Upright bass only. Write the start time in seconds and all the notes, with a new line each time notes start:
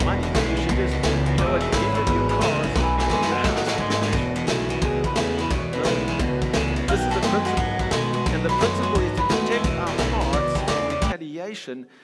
0.00 E1
0.35 B1
0.69 C#2
1.04 C#2
1.38 E1
1.73 G#1
2.07 G#1
2.41 C#2
2.64 A1
2.76 B1
3.10 F#2
3.44 A2
3.78 G#2
4.13 E1
4.47 B1
4.82 C#2
5.16 E2
5.50 E1
5.85 B1
6.19 C#2
6.54 C#2
6.88 B1
7.23 F#2
7.57 G#2
7.91 B2
8.26 B1
8.61 F#2
8.95 G#2
9.30 D#2
9.64 E1
9.99 B1
10.33 C#2
10.68 E2
11.02 A1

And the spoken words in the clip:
money, that you should just, you know what, give them your cars and your house for good measure. No. This is a principle. And the principle is to protect our hearts from retaliation